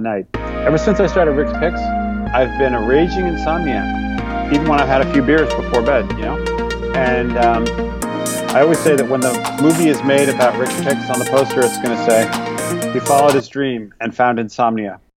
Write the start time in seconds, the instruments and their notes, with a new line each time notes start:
0.34 analog synth bass A#1, grand piano A#2 F3 C4 D#4 G#4 A#4, ambient pad G#3 A#3 D#4, analog synth lead D#5
1.06 analog synth lead D5
1.54 analog synth lead F5
2.26 analog synth bass A#1, ambient pad C4, analog synth lead G#5
2.98 analog synth lead G5
4.18 analog synth bass A#1, grand piano A#2 F3 A#3 D#4 G4 A#4, ambient pad F3 G3, synth pluck A#3, analog synth lead F5
4.30 synth pluck D#4
4.54 synth pluck A#4
4.66 synth pluck A#3
4.78 synth pluck A#4
4.90 analog synth lead D#5
5.02 synth pluck F3
5.14 synth pluck A#3
5.38 synth pluck A#4, analog synth lead D5
5.50 synth pluck A#4
5.74 synth pluck A#4
5.86 synth pluck A#4
6.10 analog synth bass A#1, synth pluck A#3, analog synth lead A#4, ambient pad D5
6.22 synth pluck D#4
6.46 synth pluck A#4
6.58 synth pluck A#3
6.70 synth pluck A#4
6.82 analog synth lead A#4
6.94 synth pluck F3
7.06 synth pluck A#3
7.30 synth pluck A#3
7.42 synth pluck F4
7.54 synth pluck D#4
7.66 synth pluck A#4
7.78 synth pluck A#3
8.02 ambient pad A#2 G#3 C4 D#4, grand piano A#2 F3 C4 D#4 G#4 A#4, synth pluck A#3, analog synth lead D#5, violin section D#5, closed hi-hat
8.14 synth pluck D#4
8.26 open hi-hat
8.38 synth pluck A#4, closed hi-hat
8.50 synth pluck A#3, clap, closed hi-hat
8.62 synth pluck A#4
8.74 grand piano A#2 F3 C4 D#4 G#4 C5, analog synth lead D5, violin section D5, open hi-hat
8.86 synth pluck F3, closed hi-hat
8.98 synth pluck A#3, closed hi-hat
9.22 synth pluck A#4, analog synth lead F5, violin section F5, open hi-hat
9.34 synth pluck A#4, closed hi-hat
9.46 clap, closed hi-hat
9.58 synth pluck A#4, closed hi-hat
9.70 synth pluck A#4, open hi-hat
9.82 closed hi-hat
9.94 grand piano A#2 F3 C4 D#4 G#4 A#4, synth pluck A#3, analog synth lead G#5, violin section G#5, closed hi-hat
10.06 synth pluck D#4
10.18 open hi-hat
10.30 synth pluck A#4, closed hi-hat
10.42 synth pluck A#3, clap, closed hi-hat
10.54 synth pluck A#4
10.66 grand piano A#2 F3 C4 D#4 G#4 C5, violin section G5, analog synth lead G5, open hi-hat
10.78 synth pluck F3, closed hi-hat
10.90 synth pluck A#3, closed hi-hat
11.14 synth pluck A#4, open hi-hat
11.26 synth pluck A#4, closed hi-hat
11.38 clap, closed hi-hat
11.50 synth pluck A#4, closed hi-hat
11.62 synth pluck A#4, open hi-hat
11.74 closed hi-hat
11.86 grand piano A#2 F3 A#3 D#4 G4 A#4, ambient pad F3 G3, synth pluck A#3, analog synth lead F5, violin section F5, closed hi-hat
11.98 synth pluck D#4
12.10 open hi-hat
12.22 synth pluck A#4, closed hi-hat
12.34 synth pluck A#3, clap, closed hi-hat
12.46 synth pluck A#4
12.58 grand piano A#2 F3 A#3 D#4 G4 C5, analog synth lead D#5, violin section D#5, open hi-hat
12.70 synth pluck F3, closed hi-hat
12.82 synth pluck A#3, closed hi-hat
13.06 synth pluck A#4, analog synth lead D5, violin section D5, open hi-hat
13.18 synth pluck A#4, closed hi-hat
13.30 clap, closed hi-hat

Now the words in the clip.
night. Ever since I started Rick's Picks, I've been a raging insomniac, even when I've had a few beers before bed, you know? And um, I always say that when the movie is made about Rick Picks on the poster, it's going to say, He followed his dream and found insomnia.